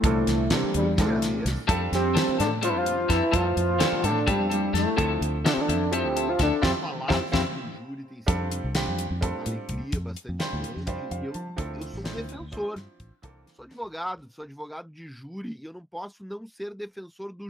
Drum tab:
HH |x-x-x-x-x-x-x-|x-x-x-x-x-x-x-|x-x-x-x-x-x-x-|x-x-x-x-x-x-x-|
SD |--o-o---o-o-o-|--o-o-o-----o-|----o-------o-|----o-------o-|
BD |o-------o-----|o-----------o-|o-------o-----|o-----------o-|

HH |--------------|x-x-x-x-x-x-x-|x-x-x-x-x-x-x-|x-x-x-x-x-x-x-|
SD |o---o-o-------|----o---------|----o---------|----o-----o---|
BD |o---o-o-------|o-------o---o-|o-------o-----|o-------o---o-|

HH |x-x-x-x-------|
SD |--o-o---oo-ooo|
BD |o-------o-----|